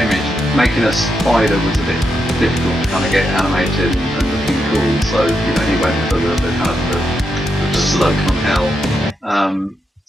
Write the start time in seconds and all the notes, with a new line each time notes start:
Already playing: D3 A3 D4
0.09 D2, snare, ride
0.37 D2, ride
0.63 A1 A2 E3 A3, kick, ride
0.91 A1, ride
1.19 A1, snare, ride
1.47 A1, ride
1.73 E1 E2 B2 E3, kick, ride
2.02 E1, kick, ride
2.29 E1, snare, ride
2.55 E1, ride
2.83 G1 G2 D3, kick, crash
2.87 G3
3.11 G1, ride
3.39 G1, snare, ride
3.66 G1, ride
3.91 D2 D3 A3 D4, kick, ride
4.20 D2, kick, ride
4.47 D2, snare, ride
4.74 D2, ride
5.00 A1 A2 E3, kick, ride
5.04 A3
5.29 A1, ride
5.56 A1, snare, ride
5.83 D#2, ride
6.09 E1 E2 B2 E3, kick, ride
6.38 E1, kick, ride
6.65 E1, snare, ride
6.92 E1, ride
7.17 G1 G2 D3 G3, kick, ride
7.46 G1, ride
7.74 G1, snare, ride
8.01 G1, ride
8.27 D2 D3 A3, kick, ride
8.31 D4
8.56 D2, kick, ride
8.83 D2, snare, ride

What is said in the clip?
image. Making a spider was a bit difficult to kind of get animated and, and looking cool. So, you know, he went for the, the kind of the, the, the slug Slug. from hell. Um,